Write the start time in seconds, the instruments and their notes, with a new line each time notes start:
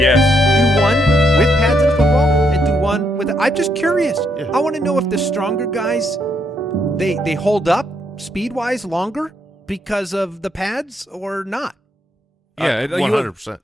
Already playing: fingered electric bass C2, upright piano C4 G4 C5, pan flute D5
0.14 fingered electric bass G1, upright piano C4, violin G5
0.46 upright piano G4
0.76 upright piano C5, violin E5
1.06 fingered electric bass D2, upright piano D4, pan flute B4
1.37 upright piano B4
1.68 upright piano D4, violin D5
1.99 fingered electric bass D2, upright piano D4, pan flute A4, violin F#5
2.30 upright piano A4
2.62 upright piano D4
2.92 upright piano G3
3.23 upright piano D4
3.55 upright piano G4
3.86 upright piano D5
4.17 upright piano B4
4.49 upright piano G4
4.82 upright piano F#3
5.15 upright piano D4
5.49 upright piano F#4
5.84 upright piano D5
6.20 upright piano A4
6.57 upright piano F#4
6.74 upright piano G2
6.83 upright piano D3
6.91 upright piano G3
7.00 upright piano D4
7.09 upright piano B4
7.18 upright piano G5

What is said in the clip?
Yes. do one with pads and football, and do one with. I'm just curious. Yeah. I want to know if the stronger guys they they hold up speed wise longer because of the pads or not. Yeah, Uh, it- you- 100%.